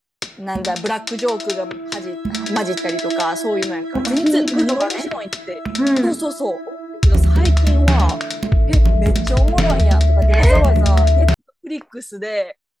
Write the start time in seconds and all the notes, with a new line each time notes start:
0.22 E4 E5, kick, closed hi-hat
0.55 high conga
0.65 closed hi-hat
0.76 closed hi-hat
0.86 kick, closed hi-hat
1.07 closed hi-hat
1.19 closed hi-hat
1.28 closed hi-hat
1.40 closed hi-hat
1.50 closed hi-hat
1.71 kick
1.92 kick, closed hi-hat
2.25 high conga
2.35 closed hi-hat
2.46 closed hi-hat
2.56 kick, closed hi-hat
2.77 closed hi-hat
2.89 closed hi-hat
2.99 closed hi-hat
3.10 closed hi-hat
3.20 closed hi-hat
3.62 kick, closed hi-hat
3.95 high conga
4.05 closed hi-hat
4.17 closed hi-hat
4.26 kick, closed hi-hat
4.48 closed hi-hat
4.59 closed hi-hat
4.69 closed hi-hat
4.81 closed hi-hat
4.90 closed hi-hat
5.11 kick
5.33 kick, closed hi-hat
5.65 kick, high conga
5.75 closed hi-hat
5.87 closed hi-hat
5.96 kick, closed hi-hat
7.03 D2 D4 A4 E5, kick, closed hi-hat
7.15 low conga
7.23 muted conga
7.35 high conga, low conga
7.45 D2, closed hi-hat
7.57 finger snap, closed hi-hat
7.67 closed hi-hat, muted conga
7.88 finger snap, snare, closed hi-hat
8.00 closed hi-hat, muted conga
8.09 closed hi-hat
8.21 finger snap, closed hi-hat
8.31 closed hi-hat
8.43 muted conga
8.52 A1, kick
8.73 kick, closed hi-hat, muted conga
8.85 low conga
9.06 kick, high conga, low conga
9.16 closed hi-hat, muted conga
9.27 finger snap, closed hi-hat
9.37 kick, closed hi-hat
9.48 muted conga
9.58 snare, closed hi-hat
9.70 closed hi-hat, low conga
9.80 D2, closed hi-hat
9.91 closed hi-hat, muted conga
10.01 closed hi-hat
10.22 C2, muted conga
10.34 finger snap
10.43 D2, kick, closed hi-hat
10.55 low conga
10.64 muted conga
10.76 high conga, low conga
10.86 D2, closed hi-hat
10.97 finger snap, closed hi-hat, muted conga
11.07 closed hi-hat
11.28 finger snap, snare, closed hi-hat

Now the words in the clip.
なんだ、ブラックジョークがはじ混じったりとか、そういうのやんか。なんか全然皮肉とかね何が面白いって。うん。そうそうそう。思ってるけど、最近は、え、めっちゃおもろいやんとかって わざわざネットフリックスで